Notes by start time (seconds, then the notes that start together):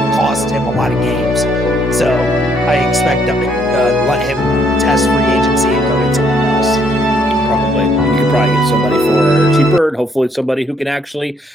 Already playing: C#2 C#3 A3 B3 E4 A4 B4 C#5 E5 A5 B5
0.05 B3
0.26 A3 A4
0.51 B3
0.72 B1 B2 D3 B3 D4 F#4 B4 D5
0.97 F#3
1.19 C#5
1.43 F#4
1.64 D4 F#4 B4 D5
1.88 C#6
2.10 E3 E4 E5 F#5
2.35 B5
2.55 F#4 F#5
2.60 F#3
2.79 B5
3.02 F#5
3.46 G#3 G#4 B4 G#5
3.70 F#4
4.15 F#3
4.35 C#2 C#3 A3 F#4 A4 A5
4.60 A3
4.81 B4
5.04 F#4
5.26 C#3 F#4 A4 C#5
5.71 B3 B4 F#5 B5
5.95 A5
6.16 A3 A4 F#5 A5
6.61 E5 F#5
7.07 A4 D5
7.31 F#4
7.53 C#4 C#5
7.76 A3
7.96 D2 D3 B3 F#4 B4 B5
8.21 A3
8.44 B3
8.68 F#4
8.90 B3 E4 F#4 A4 E5 E6
9.15 B4
9.37 F#5
9.59 A5